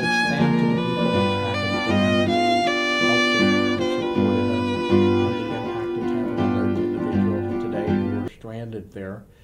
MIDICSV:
0, 0, Header, 1, 3, 480
1, 0, Start_track
1, 0, Tempo, 750000
1, 722, Time_signature, 4, 2, 24, 8
1, 5298, End_track
2, 0, Start_track
2, 0, Title_t, "Violin"
2, 0, Program_c, 0, 40
2, 13, Note_on_c, 0, 80, 103
2, 231, Note_off_c, 0, 80, 0
2, 257, Note_on_c, 0, 70, 95
2, 497, Note_on_c, 0, 71, 102
2, 506, Note_off_c, 0, 70, 0
2, 986, Note_on_c, 0, 74, 89
2, 996, Note_off_c, 0, 71, 0
2, 1222, Note_on_c, 0, 75, 101
2, 1232, Note_off_c, 0, 74, 0
2, 1451, Note_off_c, 0, 75, 0
2, 1461, Note_on_c, 0, 77, 104
2, 1706, Note_on_c, 0, 74, 111
2, 1716, Note_off_c, 0, 77, 0
2, 2413, Note_off_c, 0, 74, 0
2, 2435, Note_on_c, 0, 72, 83
2, 2570, Note_on_c, 0, 71, 85
2, 2580, Note_off_c, 0, 72, 0
2, 4094, Note_off_c, 0, 71, 0
2, 5298, End_track
3, 0, Start_track
3, 0, Title_t, "Steel-string acoustic guitar"
3, 0, Program_c, 1, 25
3, 4, Note_on_c, 1, 53, 62
3, 12, Note_on_c, 1, 58, 64
3, 15, Note_on_c, 1, 62, 68
3, 19, Note_on_c, 1, 74, 67
3, 144, Note_off_c, 1, 74, 0
3, 148, Note_off_c, 1, 53, 0
3, 148, Note_off_c, 1, 62, 0
3, 151, Note_off_c, 1, 58, 0
3, 152, Note_on_c, 1, 74, 56
3, 156, Note_on_c, 1, 62, 50
3, 159, Note_on_c, 1, 58, 49
3, 165, Note_on_c, 1, 53, 47
3, 240, Note_off_c, 1, 53, 0
3, 241, Note_off_c, 1, 58, 0
3, 242, Note_off_c, 1, 62, 0
3, 243, Note_on_c, 1, 50, 72
3, 244, Note_on_c, 1, 56, 82
3, 245, Note_off_c, 1, 74, 0
3, 248, Note_on_c, 1, 53, 86
3, 249, Note_on_c, 1, 58, 93
3, 250, Note_on_c, 1, 62, 80
3, 252, Note_on_c, 1, 74, 82
3, 468, Note_off_c, 1, 53, 0
3, 473, Note_off_c, 1, 58, 0
3, 475, Note_off_c, 1, 62, 0
3, 476, Note_on_c, 1, 53, 58
3, 479, Note_off_c, 1, 74, 0
3, 481, Note_on_c, 1, 58, 64
3, 482, Note_off_c, 1, 50, 0
3, 483, Note_off_c, 1, 56, 0
3, 483, Note_on_c, 1, 62, 66
3, 486, Note_on_c, 1, 74, 65
3, 610, Note_off_c, 1, 74, 0
3, 618, Note_off_c, 1, 62, 0
3, 618, Note_on_c, 1, 74, 63
3, 621, Note_off_c, 1, 58, 0
3, 623, Note_off_c, 1, 53, 0
3, 625, Note_on_c, 1, 62, 49
3, 629, Note_on_c, 1, 58, 53
3, 632, Note_on_c, 1, 53, 50
3, 718, Note_off_c, 1, 74, 0
3, 718, Note_on_c, 1, 43, 84
3, 720, Note_off_c, 1, 62, 0
3, 721, Note_off_c, 1, 53, 0
3, 721, Note_on_c, 1, 55, 77
3, 723, Note_off_c, 1, 58, 0
3, 724, Note_on_c, 1, 59, 85
3, 727, Note_on_c, 1, 65, 91
3, 728, Note_on_c, 1, 62, 88
3, 728, Note_on_c, 1, 67, 83
3, 1087, Note_off_c, 1, 67, 0
3, 1094, Note_off_c, 1, 62, 0
3, 1095, Note_on_c, 1, 67, 50
3, 1098, Note_off_c, 1, 65, 0
3, 1102, Note_off_c, 1, 59, 0
3, 1102, Note_on_c, 1, 62, 52
3, 1103, Note_off_c, 1, 43, 0
3, 1105, Note_off_c, 1, 55, 0
3, 1105, Note_on_c, 1, 65, 50
3, 1110, Note_on_c, 1, 59, 49
3, 1196, Note_off_c, 1, 65, 0
3, 1196, Note_off_c, 1, 67, 0
3, 1197, Note_off_c, 1, 59, 0
3, 1197, Note_on_c, 1, 43, 91
3, 1199, Note_off_c, 1, 62, 0
3, 1202, Note_on_c, 1, 55, 88
3, 1204, Note_on_c, 1, 65, 94
3, 1205, Note_on_c, 1, 59, 90
3, 1209, Note_on_c, 1, 67, 91
3, 1431, Note_off_c, 1, 59, 0
3, 1438, Note_off_c, 1, 65, 0
3, 1439, Note_off_c, 1, 43, 0
3, 1439, Note_on_c, 1, 59, 59
3, 1441, Note_off_c, 1, 55, 0
3, 1445, Note_off_c, 1, 67, 0
3, 1446, Note_on_c, 1, 65, 72
3, 1447, Note_on_c, 1, 62, 68
3, 1452, Note_on_c, 1, 67, 65
3, 1668, Note_off_c, 1, 59, 0
3, 1673, Note_off_c, 1, 65, 0
3, 1676, Note_on_c, 1, 59, 59
3, 1679, Note_off_c, 1, 62, 0
3, 1680, Note_on_c, 1, 65, 58
3, 1683, Note_off_c, 1, 67, 0
3, 1687, Note_on_c, 1, 62, 67
3, 1691, Note_on_c, 1, 67, 76
3, 1914, Note_off_c, 1, 59, 0
3, 1917, Note_off_c, 1, 65, 0
3, 1921, Note_off_c, 1, 62, 0
3, 1921, Note_on_c, 1, 59, 64
3, 1925, Note_off_c, 1, 67, 0
3, 1925, Note_on_c, 1, 65, 63
3, 1928, Note_on_c, 1, 62, 67
3, 1933, Note_on_c, 1, 67, 72
3, 2161, Note_off_c, 1, 59, 0
3, 2161, Note_off_c, 1, 65, 0
3, 2164, Note_off_c, 1, 62, 0
3, 2165, Note_on_c, 1, 43, 78
3, 2165, Note_on_c, 1, 55, 76
3, 2167, Note_off_c, 1, 67, 0
3, 2169, Note_on_c, 1, 65, 87
3, 2170, Note_on_c, 1, 59, 77
3, 2172, Note_on_c, 1, 62, 94
3, 2175, Note_on_c, 1, 67, 87
3, 2402, Note_off_c, 1, 55, 0
3, 2402, Note_off_c, 1, 59, 0
3, 2403, Note_off_c, 1, 43, 0
3, 2404, Note_off_c, 1, 65, 0
3, 2406, Note_off_c, 1, 62, 0
3, 2407, Note_off_c, 1, 67, 0
3, 2410, Note_on_c, 1, 59, 68
3, 2416, Note_on_c, 1, 65, 66
3, 2417, Note_on_c, 1, 62, 64
3, 2422, Note_on_c, 1, 67, 66
3, 2549, Note_off_c, 1, 59, 0
3, 2550, Note_off_c, 1, 67, 0
3, 2552, Note_off_c, 1, 65, 0
3, 2553, Note_off_c, 1, 62, 0
3, 2558, Note_on_c, 1, 67, 56
3, 2561, Note_on_c, 1, 62, 52
3, 2565, Note_on_c, 1, 65, 45
3, 2571, Note_on_c, 1, 59, 44
3, 2647, Note_off_c, 1, 59, 0
3, 2647, Note_off_c, 1, 67, 0
3, 2649, Note_off_c, 1, 62, 0
3, 2649, Note_off_c, 1, 65, 0
3, 2651, Note_on_c, 1, 43, 81
3, 2654, Note_on_c, 1, 55, 84
3, 2655, Note_on_c, 1, 59, 85
3, 2656, Note_on_c, 1, 62, 85
3, 2657, Note_on_c, 1, 65, 90
3, 2657, Note_on_c, 1, 67, 88
3, 3025, Note_off_c, 1, 67, 0
3, 3030, Note_off_c, 1, 43, 0
3, 3031, Note_off_c, 1, 55, 0
3, 3032, Note_off_c, 1, 59, 0
3, 3032, Note_off_c, 1, 62, 0
3, 3032, Note_on_c, 1, 67, 50
3, 3033, Note_off_c, 1, 65, 0
3, 3039, Note_on_c, 1, 62, 49
3, 3043, Note_on_c, 1, 65, 46
3, 3047, Note_on_c, 1, 59, 42
3, 3124, Note_off_c, 1, 67, 0
3, 3127, Note_off_c, 1, 65, 0
3, 3128, Note_off_c, 1, 59, 0
3, 3128, Note_off_c, 1, 62, 0
3, 3129, Note_on_c, 1, 55, 93
3, 3130, Note_on_c, 1, 43, 98
3, 3135, Note_on_c, 1, 65, 98
3, 3136, Note_on_c, 1, 59, 96
3, 3140, Note_on_c, 1, 62, 91
3, 3140, Note_on_c, 1, 67, 94
3, 3362, Note_off_c, 1, 59, 0
3, 3365, Note_off_c, 1, 43, 0
3, 3365, Note_off_c, 1, 55, 0
3, 3368, Note_off_c, 1, 65, 0
3, 3370, Note_off_c, 1, 62, 0
3, 3370, Note_off_c, 1, 67, 0
3, 3370, Note_on_c, 1, 59, 63
3, 3380, Note_on_c, 1, 65, 70
3, 3383, Note_on_c, 1, 62, 67
3, 3385, Note_on_c, 1, 67, 70
3, 3503, Note_off_c, 1, 67, 0
3, 3509, Note_off_c, 1, 59, 0
3, 3511, Note_on_c, 1, 67, 57
3, 3512, Note_off_c, 1, 62, 0
3, 3514, Note_off_c, 1, 65, 0
3, 3520, Note_on_c, 1, 62, 59
3, 3524, Note_on_c, 1, 65, 49
3, 3529, Note_on_c, 1, 59, 50
3, 3602, Note_off_c, 1, 59, 0
3, 3604, Note_off_c, 1, 67, 0
3, 3607, Note_off_c, 1, 65, 0
3, 3608, Note_off_c, 1, 62, 0
3, 3609, Note_on_c, 1, 59, 72
3, 3614, Note_on_c, 1, 65, 74
3, 3619, Note_on_c, 1, 62, 69
3, 3621, Note_on_c, 1, 67, 76
3, 3839, Note_off_c, 1, 59, 0
3, 3847, Note_on_c, 1, 59, 78
3, 3848, Note_off_c, 1, 65, 0
3, 3850, Note_off_c, 1, 62, 0
3, 3851, Note_off_c, 1, 67, 0
3, 3856, Note_on_c, 1, 65, 74
3, 3857, Note_on_c, 1, 62, 73
3, 3863, Note_on_c, 1, 67, 69
3, 3979, Note_off_c, 1, 67, 0
3, 3985, Note_off_c, 1, 62, 0
3, 3987, Note_on_c, 1, 67, 61
3, 3988, Note_off_c, 1, 59, 0
3, 3993, Note_off_c, 1, 65, 0
3, 3993, Note_on_c, 1, 62, 57
3, 4000, Note_on_c, 1, 65, 46
3, 4002, Note_on_c, 1, 59, 51
3, 4072, Note_off_c, 1, 59, 0
3, 4073, Note_on_c, 1, 43, 83
3, 4074, Note_off_c, 1, 65, 0
3, 4076, Note_off_c, 1, 62, 0
3, 4077, Note_off_c, 1, 67, 0
3, 4078, Note_on_c, 1, 55, 87
3, 4080, Note_on_c, 1, 59, 82
3, 4081, Note_on_c, 1, 65, 91
3, 4083, Note_on_c, 1, 62, 94
3, 4084, Note_on_c, 1, 67, 104
3, 4307, Note_off_c, 1, 59, 0
3, 4312, Note_off_c, 1, 65, 0
3, 4315, Note_on_c, 1, 59, 67
3, 4318, Note_off_c, 1, 43, 0
3, 4318, Note_off_c, 1, 62, 0
3, 4320, Note_off_c, 1, 55, 0
3, 4320, Note_on_c, 1, 65, 69
3, 4323, Note_off_c, 1, 67, 0
3, 4326, Note_on_c, 1, 62, 69
3, 4330, Note_on_c, 1, 67, 75
3, 4452, Note_off_c, 1, 67, 0
3, 4455, Note_off_c, 1, 62, 0
3, 4459, Note_on_c, 1, 67, 66
3, 4462, Note_off_c, 1, 59, 0
3, 4462, Note_off_c, 1, 65, 0
3, 4463, Note_on_c, 1, 62, 60
3, 4470, Note_on_c, 1, 65, 50
3, 4475, Note_on_c, 1, 59, 51
3, 4550, Note_off_c, 1, 59, 0
3, 4551, Note_off_c, 1, 62, 0
3, 4551, Note_off_c, 1, 65, 0
3, 4554, Note_on_c, 1, 43, 81
3, 4556, Note_off_c, 1, 67, 0
3, 4557, Note_on_c, 1, 55, 75
3, 4558, Note_on_c, 1, 59, 89
3, 4558, Note_on_c, 1, 65, 88
3, 4559, Note_on_c, 1, 62, 80
3, 4564, Note_on_c, 1, 67, 83
3, 4786, Note_off_c, 1, 59, 0
3, 4792, Note_off_c, 1, 65, 0
3, 4793, Note_on_c, 1, 59, 60
3, 4797, Note_off_c, 1, 62, 0
3, 4798, Note_off_c, 1, 43, 0
3, 4799, Note_off_c, 1, 67, 0
3, 4800, Note_off_c, 1, 55, 0
3, 4800, Note_on_c, 1, 65, 71
3, 4805, Note_on_c, 1, 62, 71
3, 4807, Note_on_c, 1, 67, 66
3, 4934, Note_off_c, 1, 67, 0
3, 4937, Note_off_c, 1, 62, 0
3, 4941, Note_on_c, 1, 67, 50
3, 4942, Note_off_c, 1, 59, 0
3, 4945, Note_on_c, 1, 62, 49
3, 4946, Note_off_c, 1, 65, 0
3, 4954, Note_on_c, 1, 65, 41
3, 4957, Note_on_c, 1, 59, 44
3, 5028, Note_off_c, 1, 59, 0
3, 5028, Note_off_c, 1, 65, 0
3, 5030, Note_off_c, 1, 62, 0
3, 5033, Note_on_c, 1, 43, 82
3, 5035, Note_off_c, 1, 67, 0
3, 5036, Note_on_c, 1, 55, 92
3, 5036, Note_on_c, 1, 59, 93
3, 5036, Note_on_c, 1, 65, 86
3, 5038, Note_on_c, 1, 62, 85
3, 5043, Note_on_c, 1, 67, 101
3, 5269, Note_off_c, 1, 59, 0
3, 5273, Note_off_c, 1, 65, 0
3, 5277, Note_on_c, 1, 59, 58
3, 5278, Note_off_c, 1, 62, 0
3, 5279, Note_off_c, 1, 43, 0
3, 5280, Note_off_c, 1, 55, 0
3, 5284, Note_off_c, 1, 67, 0
3, 5298, Note_off_c, 1, 59, 0
3, 5298, End_track
0, 0, End_of_file